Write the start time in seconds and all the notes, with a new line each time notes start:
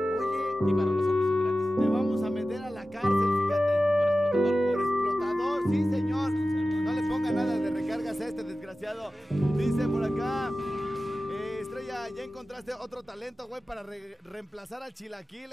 Already playing: G2 G3 C4 D#4 A4
0.20 G4
0.61 G2 F#4
1.77 A3 C4 D4
3.03 G2 G4
3.50 D5
4.32 G3 B3 F4 B4
4.75 G4
5.18 F4
5.65 G2 D#4
7.29 G3 C4 D#4
9.30 G1 G4
9.42 D2
9.53 G3
9.64 A#3
9.75 D4
9.86 G4